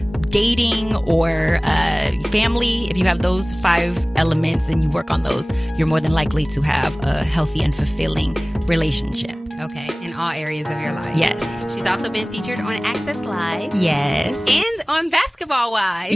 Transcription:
Already playing: G#1 G#3
0.14 G#1, kick
0.34 B5
0.53 D#2
0.72 G#1 G#4, snare
0.91 G#1, kick
1.10 G#1, kick
1.29 G#4
1.48 G#1 B5, kick
1.67 G#1 G#3, kick
2.05 G#1 B5, kick
2.24 G#3, snare
2.44 G#1 G#4, kick
2.63 B5
2.72 A#1
2.82 G#3
3.01 A#1 A#3, kick, closed hi-hat
3.20 A#1, kick
3.39 G#5, closed hi-hat
3.58 closed hi-hat
3.65 closed hi-hat
3.71 closed hi-hat
3.77 A#4, snare, closed hi-hat
3.96 A#1, kick, closed hi-hat
4.16 A#2, kick, closed hi-hat
4.25 closed hi-hat
4.35 A#4, closed hi-hat
4.54 A#1 G#5, kick, closed hi-hat
4.73 A#1 A#3, kick
4.92 closed hi-hat
5.11 A#1 G#5, kick
5.30 A#3, snare, closed hi-hat
5.49 A#1 A#4, kick, closed hi-hat
5.68 G#5, closed hi-hat
5.88 A#3, closed hi-hat
6.07 G#1 G#3, kick, closed hi-hat
6.26 G#1, kick
6.45 B5, closed hi-hat
6.64 D#2, closed hi-hat
6.70 closed hi-hat
6.77 closed hi-hat
6.83 G#1 G#4, snare, closed hi-hat
7.02 G#1, kick, closed hi-hat
7.21 G#1, kick, closed hi-hat
7.31 closed hi-hat
7.40 G#4, closed hi-hat
7.60 G#1 B5, kick, closed hi-hat
7.79 G#1 G#3, kick, open hi-hat
7.98 closed hi-hat
8.17 G#1 B5, kick
8.36 G#3, snare, closed hi-hat
8.55 G#1 G#4, kick, closed hi-hat
8.61 closed hi-hat
8.68 closed hi-hat
8.74 B5, closed hi-hat
8.79 closed hi-hat
8.84 A#1, closed hi-hat
8.88 closed hi-hat
8.93 G#3, closed hi-hat
9.12 A#3, closed hi-hat
9.50 G#5, closed hi-hat
9.70 closed hi-hat
9.76 closed hi-hat
9.82 closed hi-hat
9.89 A#4, snare, closed hi-hat
10.08 closed hi-hat
10.27 closed hi-hat
10.37 closed hi-hat
10.46 A#4, closed hi-hat
10.65 A#2 G#5, closed hi-hat
10.84 F3 A#3
11.03 A#2, closed hi-hat
11.22 G#3 G#5
11.42 A#2 A#3, snare, closed hi-hat
11.61 A#3 A#4, closed hi-hat
11.79 A#2 G#5, closed hi-hat
11.99 A#3 C#4, closed hi-hat
12.18 G#2 G#3, closed hi-hat
12.37 F#3
12.56 G#2 B5, closed hi-hat
12.75 G#3, closed hi-hat
12.82 closed hi-hat
12.88 closed hi-hat
12.94 G#2 G#4, snare, closed hi-hat
13.14 B3, closed hi-hat
13.32 G#2, closed hi-hat
13.42 closed hi-hat
13.52 D#4 G#4, closed hi-hat
13.71 G#2 B5, closed hi-hat
13.90 F#3 G#3, open hi-hat
14.09 G#2, closed hi-hat
14.29 G#3 B5
14.47 G#2 G#3, snare, closed hi-hat

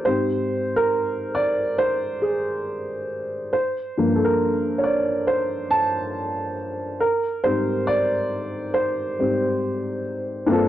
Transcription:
0.05 G#2 C4 G4 C5
0.76 A#4
1.35 D5
1.78 C5
2.22 G#4
3.53 C5
3.97 G2 F3 A#3
4.15 A4
4.25 A#4
4.78 C#5
4.84 D5
5.27 C5
5.71 A5
7.00 A#4
7.44 G#2 G3 C4 C5
7.87 D5
8.74 C5
9.19 G#2 G3 C4
10.46 G2 A#3 C4
10.51 D4 F4 A4

